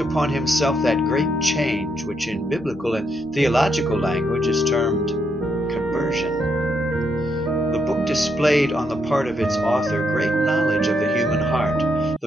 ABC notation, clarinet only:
X:1
M:3/4
L:1/8
Q:1/4=60
K:Eb
V:1 name="Clarinet"
E4 z2 | B G2 A B2 | c B e3 z | e c2 d e2 |]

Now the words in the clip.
upon himself that great change which in biblical and theological language is termed conversion. The book displayed on the part of its author great knowledge of the human heart. The